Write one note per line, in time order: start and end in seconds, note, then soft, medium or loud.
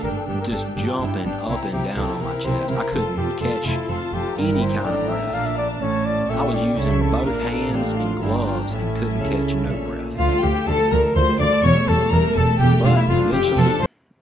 0.03 0.12 G1 soft
0.03 0.12 G2 soft
0.03 0.26 G2 soft
0.03 0.27 D4 soft
0.03 0.09 A#4 medium
0.03 0.25 G5 soft
0.03 0.27 G5 soft
0.16 0.27 A4 soft
0.27 0.36 G1 soft
0.27 0.36 G2 soft
0.27 0.50 G2 soft
0.27 0.51 D4 soft
0.27 0.40 G4 medium
0.27 0.50 G5 soft
0.27 0.51 G5 soft
0.41 0.46 A#4 medium
0.51 0.59 G1 soft
0.51 0.60 G2 soft
0.51 0.74 G2 soft
0.51 0.75 D4 soft
0.51 0.88 D4 soft
0.51 0.88 G4 soft
0.51 0.62 A4 medium
0.51 0.74 G5 soft
0.51 0.76 G5 soft
0.76 0.84 G1 soft
0.76 0.84 G2 soft
0.76 0.99 G2 soft
0.76 0.99 D4 soft
0.76 0.90 G4 medium
0.76 0.99 G5 soft
0.76 1.00 G5 soft
0.88 1.02 F4 medium
1.00 1.08 G1 soft
1.00 1.09 G2 soft
1.00 1.23 G2 soft
1.00 1.23 D4 soft
1.00 1.36 D4 soft
1.00 1.24 E4 medium
1.00 1.36 G4 soft
1.00 1.23 G5 soft
1.00 1.24 G5 soft
1.24 1.32 G1 soft
1.24 1.32 G2 soft
1.24 1.46 G2 soft
1.24 1.48 D4 medium
1.24 1.48 D4 soft
1.24 1.48 G5 soft
1.48 1.56 C2 soft
1.48 1.57 C3 soft
1.48 1.70 C3 soft
1.48 1.59 E4 medium
1.48 1.72 E4 soft
1.48 1.71 G5 soft
1.48 1.72 A#5 soft
1.73 1.81 C2 soft
1.73 1.81 C3 soft
1.73 1.95 C3 soft
1.73 1.96 E4 soft
1.73 1.84 G4 medium
1.73 1.96 G5 soft
1.73 1.96 A#5 soft
1.96 2.04 C2 soft
1.96 2.18 C3 soft
1.96 2.05 C3 soft
1.96 2.31 A#3 soft
1.96 2.32 C4 soft
1.96 2.20 E4 soft
1.96 2.32 G4 soft
1.96 2.23 A4 medium
1.96 2.20 G5 soft
1.96 2.20 A#5 soft
2.21 2.29 C2 soft
2.21 2.29 C3 soft
2.21 2.43 C3 soft
2.21 2.44 E4 soft
2.21 2.46 A#4 medium
2.21 2.43 G5 soft
2.21 2.44 A#5 soft
2.44 2.53 C2 medium
2.44 2.66 C3 soft
2.44 2.53 C3 soft
2.44 2.79 A#3 soft
2.44 2.80 C4 soft
2.44 2.68 E4 soft
2.44 2.80 G4 soft
2.44 2.70 C5 medium
2.44 2.68 G5 medium
2.44 2.68 A#5 soft
2.69 2.77 C2 soft
2.69 2.90 C3 soft
2.69 2.77 C3 soft
2.69 2.93 E4 soft
2.69 2.94 A#4 medium
2.69 2.92 G5 soft
2.69 2.92 A#5 soft
2.92 3.01 F1 medium
2.92 3.15 F2 soft
2.92 3.01 F2 medium
2.92 3.16 F4 medium
2.92 3.17 A4 medium
2.92 3.16 A5 soft
2.92 3.15 C6 soft
3.17 3.25 F1 soft
3.17 3.38 F2 soft
3.17 3.25 F2 soft
3.17 3.41 F4 soft
3.17 3.40 G4 medium
3.17 3.40 A5 soft
3.17 3.39 C6 soft
3.40 3.49 F1 soft
3.40 3.63 F2 soft
3.40 3.49 F2 medium
3.40 3.75 A3 soft
3.40 3.76 C4 soft
3.40 3.76 F4 soft
3.40 3.65 F4 soft
3.40 3.67 A4 medium
3.40 3.65 A5 medium
3.40 3.64 C6 soft
3.65 3.73 F1 soft
3.65 3.87 F2 soft
3.65 3.73 F2 soft
3.65 3.91 E4 medium
3.65 3.89 F4 soft
3.65 3.88 A5 soft
3.65 3.88 C6 soft
3.89 3.97 F1 medium
3.89 3.97 F2 soft
3.89 4.11 F2 soft
3.89 4.24 A3 soft
3.89 4.24 C4 soft
3.89 4.24 F4 soft
3.89 4.13 F4 soft
3.89 4.15 F4 medium
3.89 4.13 A5 soft
3.89 4.11 C6 soft
4.12 4.21 F1 medium
4.12 4.35 F2 soft
4.12 4.22 F2 soft
4.12 4.37 F4 soft
4.12 4.37 G4 medium
4.12 4.37 A5 soft
4.12 4.36 C6 soft
4.37 4.82 G1 medium
4.37 4.82 G2 medium
4.37 4.81 G2 soft
4.37 4.82 E4 medium
4.37 4.63 A#4 medium
4.37 5.29 G5 soft
4.37 5.77 A#5 medium
4.62 4.86 C5 medium
4.85 5.32 A1 medium
4.85 5.32 A2 medium
4.85 5.29 A2 soft
4.85 5.20 A#3 soft
4.85 5.32 D4 medium
4.85 5.20 D4 soft
4.85 5.10 D5 medium
5.09 5.35 E5 medium
5.33 5.80 A#1 medium
5.33 5.77 A#2 soft
5.33 5.80 A#2 medium
5.33 5.68 A#3 soft
5.33 5.80 D4 medium
5.33 5.68 D4 soft
5.33 5.47 F5 medium
5.33 6.29 A5 medium
5.46 5.57 E5 medium
5.58 5.68 D5 medium
5.81 6.28 A1 medium
5.81 6.25 A2 soft
5.81 6.28 A2 medium
5.81 6.28 C#4 medium
5.81 6.07 C#5 medium
5.81 6.28 A5 medium
6.05 6.31 D5 medium
6.28 6.76 A#1 medium
6.28 6.76 A#2 medium
6.28 6.73 A#2 soft
6.28 6.64 A3 soft
6.28 6.76 C#4 soft
6.28 6.64 A4 soft
6.28 6.56 E5 medium
6.28 6.77 G5 medium
6.28 6.77 C#6 soft
6.54 6.79 D5 medium
6.76 7.24 C#2 medium
6.76 7.24 C#3 medium
6.76 7.21 C#3 soft
6.76 7.12 A3 soft
6.76 7.25 E4 medium
6.76 7.12 A4 soft
6.76 7.03 C#5 medium
6.76 7.24 E5 medium
6.76 7.25 A5 soft
7.02 7.24 A4 medium
7.24 7.72 A#1 medium
7.24 7.72 A#2 medium
7.24 7.69 A#2 soft
7.24 7.72 D4 medium
7.24 7.49 A#4 medium
7.24 7.72 F5 soft
7.24 7.73 A#5 soft
7.49 7.73 A4 medium
7.73 8.22 A1 soft
7.73 8.18 A2 soft
7.73 8.22 A2 medium
7.73 8.08 A#3 soft
7.73 8.20 D4 soft
7.73 8.08 D4 soft
7.73 8.09 F4 soft
7.73 7.97 G4 medium
7.73 8.21 F5 soft
7.73 8.22 C6 soft
7.98 8.24 F4 medium
8.21 8.70 G1 medium
8.21 8.70 G2 soft
8.21 8.67 G2 soft
8.21 8.67 A#3 soft
8.21 8.70 D4 soft
8.21 8.68 D4 soft
8.21 8.37 E4 medium
8.21 8.68 G4 soft
8.21 8.71 G5 medium
8.21 8.70 A#5 soft
8.35 8.46 D4 medium
8.47 8.58 F4 medium
8.71 9.19 A1 soft
8.71 9.19 A2 medium
8.71 9.17 A2 soft
8.71 9.98 C#4 medium
8.71 9.68 E4 medium
8.71 9.98 E5 soft
8.71 9.98 A5 soft
9.20 9.69 C#2 soft
9.20 9.65 C#3 soft
9.20 9.70 C#3 medium
9.20 9.55 A3 soft
9.20 9.56 C#4 soft
9.20 9.56 E4 soft
9.69 10.18 A#1 soft
9.69 10.14 A#2 soft
9.69 10.19 A#2 medium
9.69 10.04 A3 soft
9.69 10.05 C#4 soft
9.69 10.05 E4 soft
10.18 10.26 D2 medium
10.18 10.40 D2 medium
10.18 10.27 D2 medium
10.18 10.30 F3 medium
10.18 10.41 F4 medium
10.18 10.45 F4 medium
10.18 10.41 F5 loud
10.31 10.43 A3 medium
10.31 10.44 A4 medium
10.43 10.51 D2 medium
10.43 10.65 D2 medium
10.43 10.55 F3 medium
10.43 10.56 F4 medium
10.43 10.67 G4 medium
10.43 10.69 G4 medium
10.43 10.67 G5 medium
10.55 10.67 A3 medium
10.55 10.67 E4 soft
10.67 10.75 D2 medium
10.67 10.89 D2 medium
10.67 10.76 D2 medium
10.67 10.79 F3 medium
10.67 10.80 F4 medium
10.67 10.91 A4 medium
10.67 10.93 A4 medium
10.67 10.91 A5 medium
10.79 10.91 A3 medium
10.79 10.92 A4 medium
10.91 10.99 D2 medium
10.91 11.13 D2 medium
10.91 11.04 F3 medium
10.91 11.04 G4 soft
10.91 11.00 A#4 medium
10.91 11.15 A#4 medium
10.91 10.99 A#5 loud
11.04 11.16 A3 medium
11.04 11.16 A4 medium
11.15 11.24 D2 medium
11.15 11.37 D2 medium
11.15 11.24 D2 medium
11.15 11.27 F3 medium
11.15 11.28 F4 medium
11.15 11.39 C5 medium
11.15 11.39 C6 loud
11.28 11.40 A3 medium
11.28 11.40 G4 soft
11.39 11.48 D2 medium
11.39 11.61 D2 medium
11.39 11.48 D2 medium
11.39 11.52 F3 medium
11.39 11.52 F4 medium
11.39 11.63 D5 medium
11.39 11.66 D5 medium
11.39 11.63 D6 loud
11.51 11.64 A3 medium
11.51 11.64 A4 soft
11.63 11.72 E1 medium
11.63 11.72 E2 medium
11.63 11.86 E2 medium
11.63 11.75 G3 medium
11.63 11.90 C#5 medium
11.63 11.88 C#5 medium
11.63 11.71 C#6 medium
11.76 11.88 A3 medium
11.76 11.89 E5 medium
11.88 11.96 E1 medium
11.88 12.10 E2 medium
11.88 11.96 E2 medium
11.88 12.00 G3 medium
11.88 12.01 G4 medium
11.88 12.12 A4 medium
11.88 12.11 A4 medium
11.88 12.11 A5 loud
12.00 12.12 A3 medium
12.00 12.12 F4 soft
12.11 12.20 E1 medium
12.11 12.33 E2 medium
12.11 12.21 E2 medium
12.11 12.24 G3 medium
12.11 12.24 G4 medium
12.11 12.36 A#4 medium
12.11 12.36 A#5 loud
12.24 12.36 A3 medium
12.24 12.37 E5 medium
12.35 12.44 E1 medium
12.35 12.58 E2 medium
12.35 12.45 E2 medium
12.35 12.48 G3 medium
12.35 12.60 A4 medium
12.35 12.47 A4 medium
12.35 12.48 D5 soft
12.35 12.60 A5 loud
12.48 12.60 A3 medium
12.48 12.61 E5 medium
12.60 12.68 E1 medium
12.60 12.82 E2 medium
12.60 12.69 E2 medium
12.60 12.72 G3 medium
12.60 12.71 G4 medium
12.60 12.84 G4 medium
12.60 12.73 A4 medium
12.60 12.84 G5 loud
12.72 12.84 A3 medium
12.72 12.84 A#4 soft
12.84 12.92 E1 medium
12.84 13.06 E2 medium
12.84 12.94 E2 medium
12.84 12.96 G3 medium
12.84 12.89 F4 medium
12.84 12.96 F4 medium
12.84 12.97 A4 medium
12.84 12.97 F5 loud
12.96 13.09 A3 medium
12.96 13.02 E4 medium
12.96 13.09 E4 medium
12.96 13.09 E5 soft
12.96 13.10 E5 medium
13.08 13.16 F1 medium
13.08 13.30 F2 medium
13.08 13.17 F2 medium
13.08 13.19 F4 medium
13.08 13.32 F4 medium
13.08 13.18 F4 medium
13.08 13.18 F5 loud
13.20 13.33 D4 medium
13.20 13.33 D5 medium
13.32 13.40 F1 medium
13.32 13.54 F2 medium
13.32 13.41 F2 medium
13.32 13.44 F4 medium
13.32 13.46 F4 medium
13.32 13.43 G4 medium
13.32 13.57 G4 medium
13.32 13.57 G5 medium
13.44 13.56 D4 medium
13.44 13.57 E4 soft
13.56 13.65 F1 medium
13.56 13.65 F2 medium
13.56 13.79 F2 medium
13.56 13.68 F4 medium
13.56 13.70 F4 medium
13.56 13.67 A4 medium
13.56 13.81 A4 medium
13.56 13.81 A5 loud
13.67 13.80 D4 medium
13.67 13.82 D5 medium
13.80 13.86 F1 medium
13.80 13.86 F2 medium
13.80 13.86 F4 medium
13.80 13.86 C5 medium
13.80 13.86 C5 soft
13.80 13.86 C6 loud